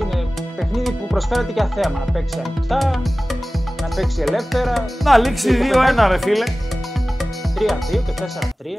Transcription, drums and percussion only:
0.01 low woodblock
0.13 kick
0.37 closed hi-hat
0.62 kick
0.74 cowbell
0.86 closed hi-hat
1.11 kick
1.23 low woodblock
1.35 closed hi-hat
1.59 kick, cowbell
1.72 low woodblock
1.84 closed hi-hat
1.96 low woodblock
2.08 kick
2.33 closed hi-hat
2.45 cowbell
2.57 kick
2.81 closed hi-hat
3.05 kick, tambourine
3.18 tambourine, low woodblock
3.30 cross-stick, closed hi-hat
3.43 tambourine, cowbell
3.54 kick, tambourine
3.67 tambourine, low woodblock
3.79 cross-stick, closed hi-hat
3.92 tambourine, low woodblock
4.03 kick, tambourine
4.16 tambourine
4.28 cross-stick, closed hi-hat, cowbell
4.39 tambourine
4.52 finger snap, kick, tambourine
4.65 tambourine, low conga
4.76 cross-stick, closed hi-hat
4.89 tambourine
5.01 kick, tambourine
5.13 tambourine, cowbell, low woodblock
5.25 cross-stick, closed hi-hat
5.38 tambourine
5.50 kick, tambourine
5.62 tambourine, low woodblock
5.74 cross-stick, closed hi-hat
5.87 tambourine, low conga, low woodblock
5.98 kick, tambourine, cowbell
6.12 tambourine
6.23 cross-stick, closed hi-hat
6.35 tambourine
6.47 finger snap, kick, tambourine
6.60 tambourine
6.71 cross-stick, closed hi-hat
6.84 tambourine, cowbell
6.96 kick, tambourine
7.08 tambourine, low woodblock
7.20 cross-stick, closed hi-hat
7.33 tambourine
7.45 kick, tambourine
7.57 tambourine, low woodblock
7.69 cross-stick, closed hi-hat, cowbell
7.82 tambourine, low woodblock
7.93 kick, tambourine
8.06 tambourine
8.18 cross-stick, closed hi-hat
8.31 tambourine
8.42 finger snap, kick, tambourine

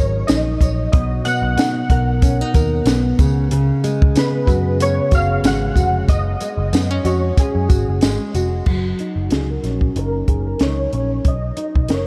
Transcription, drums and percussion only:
0.28 snare, closed hi-hat, tambourine
0.61 kick, closed hi-hat, tambourine
0.93 kick, closed hi-hat
1.25 closed hi-hat, tambourine
1.58 snare, closed hi-hat, tambourine
1.90 kick, closed hi-hat
2.22 kick, closed hi-hat, tambourine
2.54 kick, closed hi-hat, tambourine
2.86 snare, closed hi-hat, tambourine
3.19 kick, closed hi-hat, tambourine
3.51 closed hi-hat
3.84 closed hi-hat, tambourine
4.02 kick
4.16 snare, closed hi-hat, tambourine
4.47 kick, closed hi-hat, tambourine
4.80 closed hi-hat, tambourine
5.11 kick, closed hi-hat, tambourine
5.44 snare, closed hi-hat, tambourine
5.76 kick, closed hi-hat, tambourine
6.08 kick, closed hi-hat, tambourine
6.41 closed hi-hat, tambourine
6.73 snare, closed hi-hat, tambourine
7.05 closed hi-hat, tambourine
7.37 kick, closed hi-hat, tambourine
7.70 kick, closed hi-hat, tambourine
8.01 snare, closed hi-hat, tambourine
8.35 closed hi-hat, tambourine
8.66 kick, crash
8.99 closed hi-hat
9.30 snare, closed hi-hat
9.64 snare, closed hi-hat
9.81 kick
9.96 closed hi-hat
10.28 kick, closed hi-hat
10.59 snare, closed hi-hat
10.93 closed hi-hat
11.25 kick, closed hi-hat
11.57 closed hi-hat
11.75 kick
11.88 snare, closed hi-hat

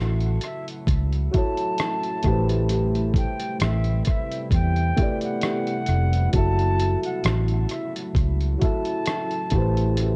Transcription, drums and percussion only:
0.20 closed hi-hat
0.41 closed hi-hat
0.68 closed hi-hat
0.87 kick, closed hi-hat
1.13 closed hi-hat
1.34 kick, closed hi-hat
1.57 closed hi-hat
1.78 cross-stick, closed hi-hat
2.03 closed hi-hat
2.23 kick, closed hi-hat
2.49 closed hi-hat
2.69 closed hi-hat
2.95 closed hi-hat
3.14 kick, closed hi-hat
3.40 closed hi-hat
3.60 cross-stick, closed hi-hat
3.84 closed hi-hat
4.05 kick, closed hi-hat
4.31 closed hi-hat
4.51 kick, closed hi-hat
4.76 closed hi-hat
4.97 kick, closed hi-hat
5.21 closed hi-hat
5.41 cross-stick, closed hi-hat
5.67 closed hi-hat
5.86 closed hi-hat
6.13 closed hi-hat
6.33 kick, closed hi-hat
6.59 closed hi-hat
6.80 closed hi-hat
7.03 closed hi-hat
7.24 cross-stick, closed hi-hat
7.48 closed hi-hat
7.69 closed hi-hat
7.96 closed hi-hat
8.15 kick, closed hi-hat
8.41 closed hi-hat
8.62 kick, closed hi-hat
8.85 closed hi-hat
9.06 cross-stick, closed hi-hat
9.31 closed hi-hat
9.50 kick, closed hi-hat
9.77 closed hi-hat
9.97 closed hi-hat

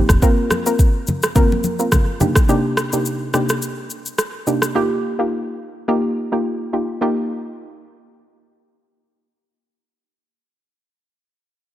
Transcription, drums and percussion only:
0.09 kick, cross-stick, shaker
0.22 kick, shaker
0.51 cross-stick, high conga, shaker
0.66 shaker
0.79 kick, shaker
1.07 high conga, low conga, shaker
1.23 cross-stick, shaker
1.36 kick, low conga, shaker
1.52 high conga
1.64 high conga, shaker
1.79 shaker
1.92 kick, cross-stick, high conga, low conga, shaker
2.20 high conga, low conga, shaker
2.35 kick, cross-stick, shaker
2.49 shaker
2.77 cross-stick, shaker
2.93 shaker
3.06 shaker
3.34 cross-stick, shaker
3.49 cross-stick, shaker
3.62 shaker
3.90 shaker
4.06 shaker
4.18 cross-stick, shaker
4.47 shaker
4.62 cross-stick, shaker

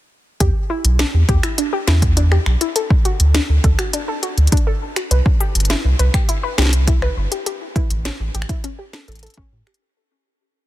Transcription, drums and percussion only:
0.40 kick, closed hi-hat
0.85 closed hi-hat
0.99 snare, closed hi-hat
1.29 kick, closed hi-hat
1.43 finger snap, closed hi-hat
1.58 closed hi-hat
1.88 snare, closed hi-hat
2.02 kick, closed hi-hat
2.17 closed hi-hat
2.32 finger snap
2.46 finger snap
2.61 closed hi-hat
2.76 closed hi-hat
2.90 kick
3.05 closed hi-hat
3.20 closed hi-hat
3.35 snare, closed hi-hat
3.64 kick, closed hi-hat
3.79 finger snap, closed hi-hat
3.93 closed hi-hat
4.23 closed hi-hat
4.38 closed hi-hat
4.47 closed hi-hat
4.52 kick, closed hi-hat
4.57 closed hi-hat
4.96 finger snap, closed hi-hat
5.11 closed hi-hat
5.26 kick
5.40 closed hi-hat
5.55 closed hi-hat
5.60 closed hi-hat
5.65 closed hi-hat
5.70 snare, closed hi-hat
5.99 closed hi-hat
6.14 finger snap, kick, closed hi-hat
6.29 closed hi-hat
6.58 snare, closed hi-hat
6.62 snare
6.65 snare
6.69 snare, closed hi-hat
6.88 kick, closed hi-hat
7.02 finger snap
7.32 closed hi-hat
7.46 closed hi-hat
7.76 kick, closed hi-hat
7.90 closed hi-hat
8.05 snare, closed hi-hat
8.35 closed hi-hat
8.42 finger snap
8.49 kick, closed hi-hat
8.64 closed hi-hat
8.93 snare, closed hi-hat
9.08 closed hi-hat
9.12 closed hi-hat
9.15 closed hi-hat
9.19 closed hi-hat
9.23 closed hi-hat
9.26 closed hi-hat
9.30 closed hi-hat
9.34 kick, closed hi-hat
9.67 finger snap
9.74 closed hi-hat

